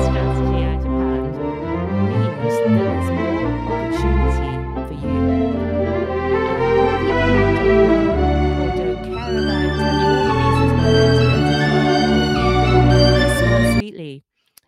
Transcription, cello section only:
0.00 0.60 C2 medium
0.82 1.31 C4 medium
1.35 1.61 D4 soft
1.61 1.74 E4 medium
1.75 1.87 F4 medium
1.86 2.12 G4 medium
2.13 2.39 A4 medium
2.39 2.65 A#4 medium
2.65 2.79 A4 medium
2.79 2.91 G4 medium
2.92 3.18 C4 medium
3.17 3.43 E4 medium
3.44 3.52 D4 medium
3.70 3.96 E4 medium
3.96 4.49 F4 medium
5.02 5.51 C4 medium
5.55 5.81 D4 medium
5.81 5.94 E4 medium
5.95 6.08 F4 medium
6.07 6.33 G4 medium
6.33 6.59 A4 medium
6.59 6.84 A#4 medium
6.85 6.98 A4 medium
6.98 7.11 G4 medium
7.10 7.36 B4 loud
7.36 7.89 G4 loud
7.89 8.16 E4 medium
8.16 8.69 D4 medium
9.24 10.25 D2 medium
10.30 11.32 E2 medium
11.35 12.39 D2 medium
12.39 13.40 B2 medium
13.42 13.80 A#2 medium

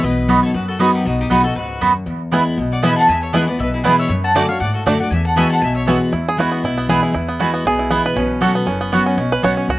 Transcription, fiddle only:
0.04 0.41 B4 medium
0.44 0.55 A4 medium
0.55 0.68 F#4 medium
0.69 0.80 F#4 medium
0.81 0.93 D#4 medium
0.94 1.05 D#4 medium
1.06 1.19 D#4 medium
1.20 1.30 D#4 medium
1.32 1.44 D#4 medium
1.45 1.56 F#4 medium
1.57 1.93 F#4 medium
2.72 2.83 D5 medium
2.84 2.96 E5 medium
2.97 3.08 F#5 medium
3.08 3.21 E5 medium
3.23 3.33 C#5 medium
3.35 3.47 G#4 medium
3.49 3.59 B4 medium
3.61 3.73 B4 medium
3.74 3.84 E4 medium
3.85 3.98 G#4 medium
3.99 4.10 C#5 medium
4.24 4.35 F#5 medium
4.36 4.49 D5 medium
4.49 4.60 C#5 medium
4.61 4.74 D5 medium
4.75 4.86 F#4 medium
4.87 5.00 A4 medium
5.01 5.11 D5 medium
5.13 5.25 E5 medium
5.26 5.37 F#5 medium
5.37 5.50 G#5 medium
5.51 5.62 F#5 medium
5.63 5.75 E5 medium
5.76 5.87 C#5 medium

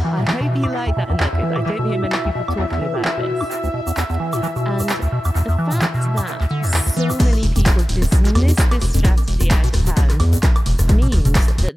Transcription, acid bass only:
0.05 0.19 E3 medium
0.18 0.26 A2 loud
0.28 0.32 E3 medium
0.40 0.65 B2 medium
0.63 0.67 E2 medium
0.87 0.92 D2 medium
0.97 1.04 B2 medium
1.10 1.15 E2 medium
1.20 1.27 E2 medium
1.33 1.41 E2 medium
1.43 1.57 E3 medium
1.56 1.64 A2 loud
1.66 1.70 E3 loud
1.79 2.04 B2 medium
2.02 2.05 E2 loud
2.25 2.31 D2 medium
2.35 2.42 B2 medium
2.48 2.54 E2 medium
2.59 2.66 E2 medium
2.72 2.80 E2 medium
2.82 2.96 E3 medium
2.95 3.03 A2 loud
3.05 3.09 E3 loud
3.18 3.42 B2 medium
3.41 3.44 E2 loud
3.64 3.69 D2 medium
3.74 3.81 B2 medium
3.87 3.92 E2 medium
3.97 4.04 E2 medium
4.10 4.18 E2 medium
4.20 4.34 E3 medium
4.33 4.41 A2 loud
4.43 4.47 E3 loud
4.56 4.81 B2 medium
4.79 4.82 E2 loud
5.02 5.08 D2 medium
5.12 5.19 B2 medium
5.25 5.31 E2 medium
5.35 5.42 E2 medium
5.48 5.57 E2 medium
5.58 5.73 E3 medium
5.71 5.80 A2 loud
5.81 5.86 E3 medium
5.94 6.19 B2 medium
6.17 6.21 E2 loud
6.41 6.46 D2 medium
6.51 6.65 D3 medium
6.64 6.72 E2 medium
6.74 6.81 E2 medium
6.87 6.90 D2 loud
6.97 7.11 E3 loud
7.10 7.13 E2 medium
7.20 7.24 E2 medium
7.43 7.47 D2 medium
7.56 7.61 F2 loud
7.66 7.70 A2 medium
7.89 7.96 E1 medium
8.02 8.05 E2 medium
8.25 8.31 B2 medium
8.35 8.42 D2 medium
8.48 8.52 B2 medium
8.58 8.63 E2 medium
8.82 8.86 D2 medium
8.94 9.00 F2 loud
9.05 9.09 A2 medium
9.28 9.35 E1 medium
9.41 9.44 E2 medium
9.64 9.69 B2 medium
9.74 9.81 D2 medium
9.87 9.90 B2 medium
9.97 10.01 E2 medium
10.20 10.24 D2 medium
10.33 10.39 F2 loud
10.43 10.47 A2 medium
10.66 10.73 E1 medium
10.79 10.82 E2 medium
11.02 11.08 B2 medium
11.12 11.19 D2 medium
11.25 11.29 B2 medium
11.35 11.40 E2 medium
11.58 11.63 D2 medium

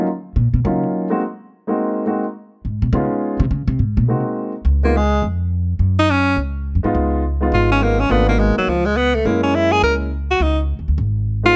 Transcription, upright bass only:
0.36 0.53 A#2 medium
0.54 0.64 B2 medium
0.65 0.82 C#3 medium
2.65 2.81 G#2 medium
2.82 2.92 B2 medium
2.93 3.04 C#3 medium
3.40 3.50 C3 loud
3.51 3.67 C#3 medium
3.68 3.78 C3 medium
3.79 3.97 G#2 medium
3.97 4.08 A#2 medium
4.08 4.19 C3 medium
4.65 5.19 C#2 medium
5.22 5.77 F2 medium
5.79 6.34 F#2 medium
6.37 6.73 C#2 medium
6.75 6.84 F#2 medium
6.84 6.94 G#2 medium
6.95 7.49 C#2 medium
7.52 8.07 G#1 medium
8.10 8.53 G#1 medium
8.67 9.22 C#2 medium
9.25 9.80 F#2 medium
9.82 10.37 C#2 medium
10.40 10.76 C#2 medium
10.79 10.87 D#2 medium
10.88 10.97 D2 medium
10.98 11.53 G#1 medium

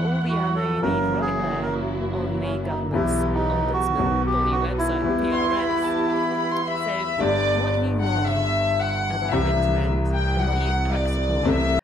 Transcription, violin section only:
5.31 5.56 C6 medium
5.57 5.84 B5 medium
5.84 6.11 A5 medium
6.10 6.36 B5 medium
6.38 6.50 B5 medium
6.51 6.65 C6 medium
6.65 7.15 E5 medium
6.65 7.20 B5 medium
7.18 7.72 D5 medium
8.02 8.26 F#5 medium
8.27 8.80 E5 medium
8.79 9.33 F#5 medium
9.32 9.85 E5 medium
10.13 10.37 G5 medium
10.39 10.92 F#5 medium
10.92 11.45 D5 medium
11.46 11.79 E5 loud

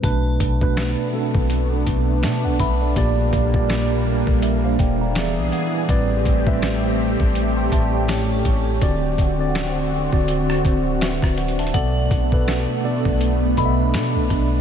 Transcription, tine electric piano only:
0.03 0.55 B2 loud
0.03 0.55 A3 medium
0.03 0.55 D4 medium
0.03 0.56 B4 loud
0.61 1.08 B2 medium
0.61 1.09 A3 medium
0.61 1.09 D4 medium
0.61 1.10 B4 loud
1.13 1.80 B2 medium
1.13 1.81 A3 medium
1.13 1.21 C4 medium
1.13 1.81 A4 loud
1.21 1.84 D4 medium
2.23 2.44 E5 medium
2.23 2.43 A5 medium
2.45 2.59 B4 medium
2.45 2.59 F#5 medium
2.60 2.80 B4 medium
2.60 2.80 E5 medium
2.81 3.16 A4 medium
2.81 2.97 D5 medium
2.96 3.48 A#2 loud
2.96 3.48 A#3 loud
2.96 3.48 G4 loud
2.96 3.49 D5 loud
3.54 4.19 A#2 medium
3.54 4.19 A#3 medium
3.54 4.19 G4 medium
3.54 4.07 D5 loud
4.28 4.42 A4 medium
4.28 4.42 D5 medium
4.43 4.63 A#4 medium
4.43 4.63 E5 medium
4.64 4.79 C5 medium
4.64 4.79 F5 medium
4.80 5.00 D5 medium
4.80 5.00 G5 medium
5.01 5.36 F5 soft
5.01 5.36 A#5 medium
5.16 5.83 E3 medium
5.16 5.83 B3 medium
5.16 5.84 G#4 medium
5.16 5.84 D5 loud
5.16 5.50 E5 medium
5.53 5.87 F#5 medium
5.88 6.40 A2 loud
5.88 6.40 G3 loud
5.88 6.41 C4 medium
5.88 6.41 B4 loud
5.88 6.41 D5 loud
6.46 6.94 A2 medium
6.46 6.94 G3 medium
6.46 6.94 C4 medium
6.46 6.95 B4 medium
6.46 6.95 E5 loud
7.57 7.72 G5 medium
7.57 7.71 C6 medium
7.72 7.93 E5 medium
7.72 7.92 A5 medium
7.94 8.29 D5 medium
7.94 8.28 G5 medium
8.08 8.75 A2 medium
8.08 8.76 A3 medium
8.08 8.76 G4 medium
8.08 8.76 C#5 loud
8.81 9.33 D3 loud
8.81 9.33 C4 medium
8.81 9.34 F#4 medium
8.81 9.34 D5 loud
9.39 10.04 D3 medium
9.39 10.04 C4 medium
9.39 10.05 F#4 medium
9.39 10.05 D5 loud
10.12 10.60 D3 medium
10.12 10.60 C4 medium
10.12 10.60 F#4 medium
10.12 10.61 D5 medium
10.64 11.65 D3 medium
10.64 11.66 C4 medium
10.64 11.66 F#4 medium
10.64 11.02 C5 medium
11.01 11.36 B4 medium
11.01 11.36 E5 medium
11.38 11.58 C5 medium
11.38 11.58 F#5 medium
11.59 11.94 E5 medium
11.59 11.94 A5 medium
11.74 12.26 B2 loud
11.74 12.26 B3 loud
11.74 12.26 A4 loud
11.74 12.27 D5 loud
12.32 12.79 B2 medium
12.32 12.80 B3 medium
12.32 12.80 A4 medium
12.32 12.80 B4 loud
12.83 13.51 B2 medium
12.83 13.51 B3 medium
12.83 13.51 A4 medium
12.83 13.52 D5 loud
13.57 14.58 B2 medium
13.57 14.58 B3 medium
13.57 14.58 A4 medium
13.57 13.66 D#5 medium
13.65 14.60 E5 medium

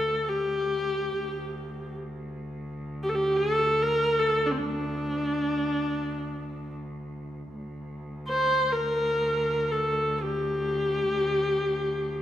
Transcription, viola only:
0.00 0.30 A4 medium
0.29 1.96 G4 medium
3.03 3.11 G4 medium
3.09 3.16 A4 medium
3.15 3.38 G4 medium
3.36 3.84 A4 medium
3.83 4.21 A#4 medium
4.19 4.48 A4 medium
4.46 4.53 D4 medium
4.51 4.60 C4 medium
4.58 6.75 D4 medium
8.28 8.73 C5 medium
8.72 9.73 A#4 medium
9.72 10.24 A4 medium
10.22 12.22 G4 medium

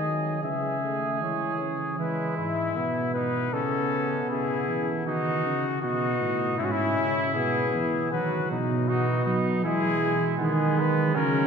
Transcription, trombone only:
0.05 0.42 F#3 medium
0.42 0.81 E3 medium
0.82 1.22 A3 medium
1.21 1.58 G#3 medium
1.59 1.98 C#4 medium
1.99 2.78 G#3 medium
2.76 5.66 B3 medium
5.83 6.58 B3 medium
6.60 7.34 C#4 medium
7.36 8.10 B3 loud
8.12 8.60 F#3 medium
8.88 9.60 B3 medium
9.64 10.01 G#3 medium
10.02 11.17 G#3 loud
11.15 11.46 F#3 medium

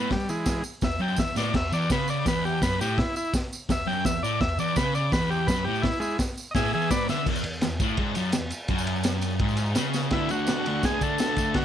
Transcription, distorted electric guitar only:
0.00 0.10 A2 loud
0.83 0.97 E2 medium
1.00 1.18 F#2 loud
1.19 1.33 E2 medium
1.36 1.54 A2 loud
1.53 1.68 E2 medium
1.72 1.90 E2 loud
1.90 2.26 C#3 loud
2.25 2.61 E2 loud
2.62 2.79 F#2 loud
2.80 2.97 A2 loud
3.69 3.84 E2 medium
3.86 4.04 F#2 loud
4.05 4.19 E2 medium
4.23 4.40 A2 loud
4.41 4.55 E2 medium
4.59 4.76 E2 loud
4.77 5.12 C#3 loud
5.12 5.47 E2 loud
5.48 5.65 F#2 loud
5.67 5.84 A2 loud
6.55 6.72 A2 loud
6.73 6.90 E2 loud
6.90 7.08 G#2 loud
7.09 7.26 D3 loud
7.26 7.43 E2 loud
7.44 7.58 E2 medium
7.62 7.76 E2 medium
7.81 7.98 A2 loud
7.98 8.15 G#2 loud
8.17 8.33 F#2 loud
8.35 8.48 E2 medium
8.70 9.40 F#2 loud
9.41 9.76 G#2 loud
9.77 10.11 C#3 loud
10.12 10.30 D3 loud
10.12 10.31 A3 medium
10.12 10.32 D4 loud
10.30 10.49 D3 medium
10.30 10.50 A3 medium
10.30 10.51 D4 loud
10.49 10.66 D3 medium
10.49 10.67 A3 loud
10.49 10.68 D4 loud
10.67 10.83 D3 medium
10.67 10.84 A3 medium
10.67 10.85 D4 medium
10.84 11.00 D3 medium
10.84 11.01 A3 loud
10.84 11.02 D4 loud
11.01 11.17 D3 loud
11.01 11.18 A3 medium
11.01 11.19 D4 loud
11.19 11.36 D3 medium
11.19 11.37 A3 loud
11.19 11.38 D4 loud
11.37 11.54 D3 medium
11.37 11.55 A3 medium
11.37 11.56 D4 loud
11.56 11.65 D3 medium
11.56 11.65 A3 loud
11.56 11.65 D4 loud

